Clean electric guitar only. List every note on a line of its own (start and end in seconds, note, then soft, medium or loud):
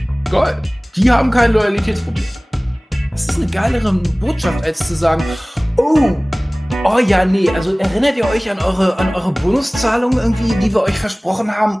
0.64 0.77 B3 medium
0.64 0.77 D4 medium
0.64 0.78 F#4 medium
0.64 0.78 B4 medium
1.40 1.53 A3 medium
1.40 1.53 C#4 medium
1.40 1.53 E4 medium
1.40 1.54 A4 medium
2.16 2.28 A3 medium
2.16 2.29 C#4 medium
2.16 2.29 E4 medium
2.16 2.29 A4 loud
2.92 3.04 A3 medium
2.92 3.05 C#4 medium
2.92 3.05 E4 medium
2.92 3.05 A4 medium
3.67 3.80 A3 medium
3.67 3.81 C#4 medium
3.67 3.81 E4 medium
3.67 3.81 A4 medium
4.43 4.56 B3 medium
4.43 4.56 D4 medium
4.43 4.57 F#4 loud
4.43 4.57 B4 loud
5.19 5.32 B3 medium
5.19 5.32 D4 medium
5.19 5.33 F#4 medium
5.19 5.33 B4 medium
5.95 6.08 B3 medium
5.95 6.08 D4 medium
5.95 6.09 F#4 medium
5.95 6.09 B4 medium
6.71 6.84 B3 medium
6.71 6.84 D4 medium
6.71 6.84 F#4 medium
6.71 6.85 B4 medium
7.47 7.59 A3 medium
7.47 7.60 C#4 medium
7.47 7.60 E4 loud
7.47 7.60 A4 loud
8.23 8.35 A3 medium
8.23 8.36 C#4 medium
8.23 8.36 E4 medium
8.23 8.36 A4 medium
8.98 9.11 A3 medium
8.98 9.11 C#4 medium
8.98 9.12 E4 medium
8.98 9.12 A4 medium
9.74 9.87 A3 medium
9.74 9.87 C#4 medium
9.74 9.88 E4 medium
9.74 9.88 A4 medium
10.50 10.63 B3 medium
10.50 10.63 D4 medium
10.50 10.63 F#4 medium
10.50 10.64 B4 medium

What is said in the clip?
Geil. Die haben kein Loyalitätsproblem. Das ist eine geilere Botschaft, als zu sagen, oh, oh ja, nee, also erinnert ihr euch an eure, an eure Bonuszahlungen irgendwie, die wir euch versprochen haben?